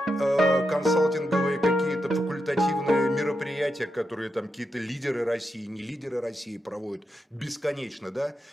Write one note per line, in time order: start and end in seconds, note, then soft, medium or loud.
0.00 0.20 C#5 medium
0.07 0.19 G#3 medium
0.07 0.19 C#4 medium
0.07 0.20 A#4 medium
0.38 0.82 F#3 loud
0.38 0.82 D#4 medium
0.38 0.82 A#4 loud
0.38 0.51 D#5 loud
0.85 0.97 F#3 medium
0.85 0.98 D#4 medium
0.85 0.98 A#4 medium
1.32 1.44 F#3 medium
1.32 1.44 D#4 medium
1.32 1.45 A#4 medium
1.32 1.45 C#5 medium
1.63 2.07 F#3 loud
1.63 2.07 D#4 medium
1.63 2.08 A#4 loud
1.63 2.07 A#4 loud
2.10 2.22 F#3 medium
2.10 2.23 D#4 medium
2.10 2.23 A#4 medium
2.57 2.69 F#3 medium
2.57 2.69 D#4 medium
2.57 2.70 G#4 medium
2.57 2.70 A#4 medium
2.88 6.84 G#3 medium
2.88 6.85 C#4 medium
2.88 4.72 A#4 medium
2.88 6.85 A#4 loud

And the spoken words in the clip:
консалтинговые какие-то факультативные мероприятия, которые там какие-то лидеры России, не лидеры России проводят бесконечно, да,